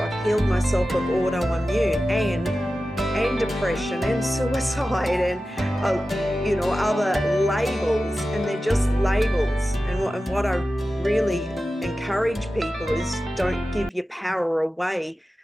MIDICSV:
0, 0, Header, 1, 7, 480
1, 0, Start_track
1, 0, Tempo, 521286
1, 824, Time_signature, 3, 2, 24, 8
1, 12790, End_track
2, 0, Start_track
2, 0, Title_t, "Resonator guitar played with a steel bar"
2, 0, Program_c, 0, 25
2, 834, Note_on_c, 0, 72, 99
2, 1275, Note_off_c, 0, 72, 0
2, 1311, Note_on_c, 0, 76, 98
2, 1548, Note_on_c, 0, 74, 92
2, 1554, Note_off_c, 0, 76, 0
2, 1769, Note_off_c, 0, 74, 0
2, 1783, Note_on_c, 0, 74, 88
2, 2006, Note_off_c, 0, 74, 0
2, 2017, Note_on_c, 0, 72, 78
2, 2702, Note_off_c, 0, 72, 0
2, 3705, Note_on_c, 0, 76, 93
2, 4183, Note_on_c, 0, 79, 96
2, 4196, Note_off_c, 0, 76, 0
2, 4404, Note_off_c, 0, 79, 0
2, 4426, Note_on_c, 0, 79, 97
2, 4664, Note_off_c, 0, 79, 0
2, 4668, Note_on_c, 0, 81, 105
2, 5109, Note_off_c, 0, 81, 0
2, 5148, Note_on_c, 0, 79, 110
2, 5319, Note_on_c, 0, 75, 77
2, 5327, Note_off_c, 0, 79, 0
2, 5378, Note_off_c, 0, 75, 0
2, 5386, Note_on_c, 0, 76, 91
2, 5604, Note_off_c, 0, 76, 0
2, 5618, Note_on_c, 0, 74, 74
2, 6063, Note_off_c, 0, 74, 0
2, 6583, Note_on_c, 0, 74, 109
2, 7056, Note_on_c, 0, 78, 100
2, 7072, Note_off_c, 0, 74, 0
2, 7500, Note_off_c, 0, 78, 0
2, 7530, Note_on_c, 0, 69, 82
2, 7754, Note_off_c, 0, 69, 0
2, 7768, Note_on_c, 0, 71, 87
2, 9173, Note_off_c, 0, 71, 0
2, 9693, Note_on_c, 0, 67, 75
2, 10173, Note_on_c, 0, 74, 89
2, 10188, Note_off_c, 0, 67, 0
2, 10620, Note_off_c, 0, 74, 0
2, 10653, Note_on_c, 0, 72, 83
2, 10877, Note_off_c, 0, 72, 0
2, 10897, Note_on_c, 0, 70, 75
2, 11581, Note_off_c, 0, 70, 0
2, 12790, End_track
3, 0, Start_track
3, 0, Title_t, "Pedal steel guitar"
3, 0, Program_c, 1, 26
3, 0, Note_on_c, 1, 71, 69
3, 0, Note_on_c, 1, 74, 64
3, 0, Note_on_c, 1, 79, 73
3, 814, Note_off_c, 1, 71, 0
3, 817, Note_off_c, 1, 74, 0
3, 823, Note_off_c, 1, 79, 0
3, 828, Note_on_c, 1, 71, 67
3, 838, Note_on_c, 1, 72, 78
3, 849, Note_on_c, 1, 77, 70
3, 1058, Note_off_c, 1, 71, 0
3, 1058, Note_on_c, 1, 69, 67
3, 2250, Note_off_c, 1, 69, 0
3, 2255, Note_off_c, 1, 72, 0
3, 2260, Note_off_c, 1, 77, 0
3, 2262, Note_on_c, 1, 67, 73
3, 2267, Note_on_c, 1, 72, 73
3, 2279, Note_on_c, 1, 74, 71
3, 2728, Note_off_c, 1, 67, 0
3, 2739, Note_off_c, 1, 72, 0
3, 2739, Note_on_c, 1, 67, 82
3, 2745, Note_off_c, 1, 74, 0
3, 2748, Note_on_c, 1, 72, 79
3, 2755, Note_on_c, 1, 74, 74
3, 2933, Note_off_c, 1, 72, 0
3, 2933, Note_on_c, 1, 71, 79
3, 3689, Note_off_c, 1, 67, 0
3, 3694, Note_off_c, 1, 71, 0
3, 3697, Note_off_c, 1, 74, 0
3, 3699, Note_on_c, 1, 67, 69
3, 3711, Note_on_c, 1, 71, 67
3, 3717, Note_on_c, 1, 76, 73
3, 3896, Note_off_c, 1, 71, 0
3, 3896, Note_on_c, 1, 72, 67
3, 5122, Note_off_c, 1, 67, 0
3, 5128, Note_off_c, 1, 72, 0
3, 5131, Note_off_c, 1, 76, 0
3, 5132, Note_on_c, 1, 67, 72
3, 5139, Note_on_c, 1, 72, 70
3, 5152, Note_on_c, 1, 76, 69
3, 5323, Note_off_c, 1, 72, 0
3, 5323, Note_on_c, 1, 71, 70
3, 5382, Note_off_c, 1, 76, 0
3, 5382, Note_on_c, 1, 74, 69
3, 6557, Note_off_c, 1, 67, 0
3, 6561, Note_off_c, 1, 71, 0
3, 6567, Note_off_c, 1, 74, 0
3, 6582, Note_on_c, 1, 67, 66
3, 6586, Note_on_c, 1, 71, 75
3, 6597, Note_on_c, 1, 74, 69
3, 6766, Note_off_c, 1, 67, 0
3, 6766, Note_on_c, 1, 66, 66
3, 6816, Note_off_c, 1, 71, 0
3, 6816, Note_on_c, 1, 69, 75
3, 8001, Note_off_c, 1, 66, 0
3, 8003, Note_off_c, 1, 69, 0
3, 8006, Note_on_c, 1, 66, 73
3, 8009, Note_off_c, 1, 74, 0
3, 8018, Note_on_c, 1, 69, 71
3, 8029, Note_on_c, 1, 74, 68
3, 8191, Note_off_c, 1, 66, 0
3, 8191, Note_on_c, 1, 67, 73
3, 8248, Note_off_c, 1, 69, 0
3, 8248, Note_on_c, 1, 71, 71
3, 9435, Note_off_c, 1, 67, 0
3, 9441, Note_off_c, 1, 71, 0
3, 9446, Note_off_c, 1, 74, 0
3, 12790, End_track
4, 0, Start_track
4, 0, Title_t, "Pedal steel guitar"
4, 0, Program_c, 2, 26
4, 0, Note_on_c, 2, 74, 84
4, 105, Note_off_c, 2, 74, 0
4, 111, Note_on_c, 2, 69, 98
4, 220, Note_off_c, 2, 69, 0
4, 231, Note_on_c, 2, 69, 75
4, 344, Note_off_c, 2, 69, 0
4, 352, Note_on_c, 2, 74, 78
4, 581, Note_off_c, 2, 74, 0
4, 590, Note_on_c, 2, 72, 107
4, 820, Note_off_c, 2, 72, 0
4, 2747, Note_on_c, 2, 76, 92
4, 2976, Note_off_c, 2, 76, 0
4, 2986, Note_on_c, 2, 74, 89
4, 3100, Note_off_c, 2, 74, 0
4, 3108, Note_on_c, 2, 69, 73
4, 3221, Note_off_c, 2, 69, 0
4, 3222, Note_on_c, 2, 67, 89
4, 3452, Note_off_c, 2, 67, 0
4, 3463, Note_on_c, 2, 67, 97
4, 3694, Note_off_c, 2, 67, 0
4, 8487, Note_on_c, 2, 74, 101
4, 8722, Note_off_c, 2, 74, 0
4, 8730, Note_on_c, 2, 69, 92
4, 8964, Note_off_c, 2, 69, 0
4, 8979, Note_on_c, 2, 67, 93
4, 9325, Note_off_c, 2, 67, 0
4, 11619, Note_on_c, 2, 76, 86
4, 11734, Note_off_c, 2, 76, 0
4, 11735, Note_on_c, 2, 74, 62
4, 11850, Note_off_c, 2, 74, 0
4, 11853, Note_on_c, 2, 72, 73
4, 11971, Note_on_c, 2, 70, 62
4, 11972, Note_off_c, 2, 72, 0
4, 12089, Note_off_c, 2, 70, 0
4, 12093, Note_on_c, 2, 69, 83
4, 12212, Note_off_c, 2, 69, 0
4, 12216, Note_on_c, 2, 67, 78
4, 12334, Note_off_c, 2, 67, 0
4, 12336, Note_on_c, 2, 66, 81
4, 12451, Note_off_c, 2, 66, 0
4, 12455, Note_on_c, 2, 65, 72
4, 12565, Note_off_c, 2, 65, 0
4, 12576, Note_on_c, 2, 65, 78
4, 12790, Note_off_c, 2, 65, 0
4, 12790, End_track
5, 0, Start_track
5, 0, Title_t, "Honky-tonk piano"
5, 0, Program_c, 3, 3
5, 0, Note_on_c, 3, 59, 66
5, 0, Note_on_c, 3, 62, 53
5, 0, Note_on_c, 3, 67, 57
5, 0, Note_on_c, 3, 71, 69
5, 798, Note_off_c, 3, 59, 0
5, 798, Note_off_c, 3, 62, 0
5, 798, Note_off_c, 3, 67, 0
5, 798, Note_off_c, 3, 71, 0
5, 828, Note_on_c, 3, 65, 61
5, 829, Note_on_c, 3, 60, 67
5, 830, Note_on_c, 3, 69, 58
5, 830, Note_on_c, 3, 72, 71
5, 2236, Note_off_c, 3, 60, 0
5, 2236, Note_off_c, 3, 65, 0
5, 2236, Note_off_c, 3, 69, 0
5, 2236, Note_off_c, 3, 72, 0
5, 2263, Note_on_c, 3, 72, 57
5, 2265, Note_on_c, 3, 74, 67
5, 2266, Note_on_c, 3, 62, 61
5, 2266, Note_on_c, 3, 67, 59
5, 2730, Note_off_c, 3, 67, 0
5, 2731, Note_off_c, 3, 62, 0
5, 2731, Note_off_c, 3, 74, 0
5, 2742, Note_off_c, 3, 72, 0
5, 2742, Note_on_c, 3, 71, 68
5, 2744, Note_on_c, 3, 67, 73
5, 2745, Note_on_c, 3, 62, 77
5, 2745, Note_on_c, 3, 74, 86
5, 3681, Note_off_c, 3, 71, 0
5, 3682, Note_off_c, 3, 62, 0
5, 3682, Note_off_c, 3, 67, 0
5, 3682, Note_off_c, 3, 74, 0
5, 3705, Note_on_c, 3, 72, 58
5, 3707, Note_on_c, 3, 64, 61
5, 3707, Note_on_c, 3, 76, 69
5, 3708, Note_on_c, 3, 67, 54
5, 5111, Note_off_c, 3, 72, 0
5, 5112, Note_off_c, 3, 64, 0
5, 5112, Note_off_c, 3, 76, 0
5, 5113, Note_off_c, 3, 67, 0
5, 5141, Note_on_c, 3, 62, 62
5, 5141, Note_on_c, 3, 71, 63
5, 5142, Note_on_c, 3, 74, 69
5, 5143, Note_on_c, 3, 67, 55
5, 6313, Note_off_c, 3, 62, 0
5, 6313, Note_off_c, 3, 67, 0
5, 6313, Note_off_c, 3, 71, 0
5, 6313, Note_off_c, 3, 74, 0
5, 6340, Note_on_c, 3, 62, 64
5, 6342, Note_on_c, 3, 67, 61
5, 6342, Note_on_c, 3, 71, 55
5, 6343, Note_on_c, 3, 74, 75
5, 6565, Note_off_c, 3, 62, 0
5, 6567, Note_off_c, 3, 74, 0
5, 6578, Note_off_c, 3, 67, 0
5, 6578, Note_off_c, 3, 71, 0
5, 6579, Note_on_c, 3, 62, 68
5, 6579, Note_on_c, 3, 66, 55
5, 6579, Note_on_c, 3, 69, 62
5, 6580, Note_on_c, 3, 74, 74
5, 7986, Note_off_c, 3, 62, 0
5, 7986, Note_off_c, 3, 66, 0
5, 7986, Note_off_c, 3, 69, 0
5, 7986, Note_off_c, 3, 74, 0
5, 8019, Note_on_c, 3, 67, 57
5, 8019, Note_on_c, 3, 71, 59
5, 8020, Note_on_c, 3, 62, 66
5, 8020, Note_on_c, 3, 74, 73
5, 9427, Note_off_c, 3, 62, 0
5, 9427, Note_off_c, 3, 67, 0
5, 9427, Note_off_c, 3, 71, 0
5, 9427, Note_off_c, 3, 74, 0
5, 12790, End_track
6, 0, Start_track
6, 0, Title_t, "Steel-string acoustic guitar"
6, 0, Program_c, 4, 25
6, 0, Note_on_c, 4, 43, 91
6, 0, Note_on_c, 4, 45, 91
6, 299, Note_off_c, 4, 43, 0
6, 324, Note_off_c, 4, 45, 0
6, 350, Note_on_c, 4, 43, 85
6, 803, Note_off_c, 4, 43, 0
6, 825, Note_on_c, 4, 41, 95
6, 1296, Note_off_c, 4, 41, 0
6, 1300, Note_on_c, 4, 40, 95
6, 1757, Note_off_c, 4, 40, 0
6, 1779, Note_on_c, 4, 41, 89
6, 2236, Note_off_c, 4, 41, 0
6, 2262, Note_on_c, 4, 43, 95
6, 2738, Note_on_c, 4, 50, 84
6, 2741, Note_off_c, 4, 43, 0
6, 2745, Note_on_c, 4, 55, 99
6, 2754, Note_on_c, 4, 59, 93
6, 2760, Note_on_c, 4, 67, 95
6, 3195, Note_off_c, 4, 50, 0
6, 3198, Note_off_c, 4, 55, 0
6, 3203, Note_off_c, 4, 59, 0
6, 3206, Note_off_c, 4, 67, 0
6, 3214, Note_on_c, 4, 50, 97
6, 3221, Note_on_c, 4, 55, 95
6, 3229, Note_on_c, 4, 59, 95
6, 3236, Note_on_c, 4, 67, 94
6, 3445, Note_off_c, 4, 67, 0
6, 3447, Note_off_c, 4, 50, 0
6, 3451, Note_off_c, 4, 55, 0
6, 3454, Note_off_c, 4, 59, 0
6, 3456, Note_on_c, 4, 67, 61
6, 3482, Note_on_c, 4, 59, 49
6, 3688, Note_off_c, 4, 67, 0
6, 3700, Note_on_c, 4, 48, 92
6, 3701, Note_off_c, 4, 59, 0
6, 4181, Note_on_c, 4, 47, 89
6, 4610, Note_off_c, 4, 48, 0
6, 4635, Note_off_c, 4, 47, 0
6, 4659, Note_on_c, 4, 45, 92
6, 5113, Note_off_c, 4, 45, 0
6, 5140, Note_on_c, 4, 43, 92
6, 5610, Note_on_c, 4, 50, 97
6, 5621, Note_on_c, 4, 55, 92
6, 5627, Note_on_c, 4, 59, 97
6, 5632, Note_on_c, 4, 67, 90
6, 6049, Note_off_c, 4, 43, 0
6, 6068, Note_off_c, 4, 50, 0
6, 6073, Note_off_c, 4, 55, 0
6, 6076, Note_off_c, 4, 59, 0
6, 6079, Note_off_c, 4, 67, 0
6, 6094, Note_on_c, 4, 50, 98
6, 6102, Note_on_c, 4, 55, 95
6, 6110, Note_on_c, 4, 59, 86
6, 6113, Note_on_c, 4, 67, 94
6, 6549, Note_off_c, 4, 50, 0
6, 6553, Note_off_c, 4, 55, 0
6, 6558, Note_off_c, 4, 59, 0
6, 6559, Note_off_c, 4, 67, 0
6, 6573, Note_on_c, 4, 50, 94
6, 7035, Note_off_c, 4, 50, 0
6, 7046, Note_on_c, 4, 50, 90
6, 7052, Note_on_c, 4, 57, 94
6, 7060, Note_on_c, 4, 62, 103
6, 7064, Note_on_c, 4, 66, 106
6, 7505, Note_off_c, 4, 50, 0
6, 7508, Note_off_c, 4, 57, 0
6, 7512, Note_off_c, 4, 62, 0
6, 7514, Note_off_c, 4, 66, 0
6, 7519, Note_on_c, 4, 50, 91
6, 7531, Note_on_c, 4, 57, 92
6, 7536, Note_on_c, 4, 62, 88
6, 7543, Note_on_c, 4, 66, 92
6, 7981, Note_off_c, 4, 50, 0
6, 7987, Note_off_c, 4, 57, 0
6, 7990, Note_off_c, 4, 62, 0
6, 7993, Note_off_c, 4, 66, 0
6, 8015, Note_on_c, 4, 43, 102
6, 8489, Note_on_c, 4, 45, 88
6, 8925, Note_off_c, 4, 43, 0
6, 8946, Note_off_c, 4, 45, 0
6, 8968, Note_on_c, 4, 47, 88
6, 9426, Note_off_c, 4, 47, 0
6, 9446, Note_on_c, 4, 48, 81
6, 9928, Note_on_c, 4, 52, 50
6, 9933, Note_on_c, 4, 55, 55
6, 9942, Note_on_c, 4, 60, 56
6, 9951, Note_on_c, 4, 64, 57
6, 10362, Note_off_c, 4, 48, 0
6, 10387, Note_off_c, 4, 52, 0
6, 10389, Note_off_c, 4, 55, 0
6, 10394, Note_off_c, 4, 60, 0
6, 10398, Note_off_c, 4, 64, 0
6, 10411, Note_on_c, 4, 52, 49
6, 10420, Note_on_c, 4, 55, 57
6, 10423, Note_on_c, 4, 60, 56
6, 10429, Note_on_c, 4, 64, 61
6, 10637, Note_off_c, 4, 64, 0
6, 10643, Note_off_c, 4, 52, 0
6, 10648, Note_off_c, 4, 55, 0
6, 10648, Note_on_c, 4, 64, 61
6, 10649, Note_off_c, 4, 60, 0
6, 10673, Note_on_c, 4, 60, 47
6, 10882, Note_off_c, 4, 64, 0
6, 10886, Note_on_c, 4, 46, 76
6, 10894, Note_off_c, 4, 60, 0
6, 11374, Note_on_c, 4, 45, 84
6, 11805, Note_off_c, 4, 46, 0
6, 11832, Note_off_c, 4, 45, 0
6, 11860, Note_on_c, 4, 43, 71
6, 12316, Note_off_c, 4, 43, 0
6, 12336, Note_on_c, 4, 41, 80
6, 12790, Note_off_c, 4, 41, 0
6, 12790, End_track
7, 0, Start_track
7, 0, Title_t, "Upright bass"
7, 0, Program_c, 5, 32
7, 0, Note_on_c, 5, 33, 81
7, 273, Note_off_c, 5, 33, 0
7, 352, Note_on_c, 5, 31, 93
7, 756, Note_off_c, 5, 31, 0
7, 828, Note_on_c, 5, 29, 87
7, 1212, Note_off_c, 5, 29, 0
7, 1303, Note_on_c, 5, 35, 92
7, 1711, Note_off_c, 5, 35, 0
7, 1785, Note_on_c, 5, 33, 97
7, 2191, Note_off_c, 5, 33, 0
7, 2262, Note_on_c, 5, 31, 85
7, 2647, Note_off_c, 5, 31, 0
7, 2737, Note_on_c, 5, 31, 93
7, 3508, Note_off_c, 5, 31, 0
7, 3699, Note_on_c, 5, 36, 81
7, 4854, Note_off_c, 5, 36, 0
7, 5140, Note_on_c, 5, 31, 90
7, 6293, Note_off_c, 5, 31, 0
7, 6581, Note_on_c, 5, 38, 93
7, 7733, Note_off_c, 5, 38, 0
7, 8012, Note_on_c, 5, 31, 89
7, 9168, Note_off_c, 5, 31, 0
7, 9454, Note_on_c, 5, 36, 66
7, 10612, Note_off_c, 5, 36, 0
7, 10896, Note_on_c, 5, 34, 69
7, 11282, Note_off_c, 5, 34, 0
7, 11376, Note_on_c, 5, 33, 76
7, 11785, Note_off_c, 5, 33, 0
7, 11862, Note_on_c, 5, 31, 80
7, 12269, Note_off_c, 5, 31, 0
7, 12342, Note_on_c, 5, 29, 72
7, 12790, Note_off_c, 5, 29, 0
7, 12790, End_track
0, 0, End_of_file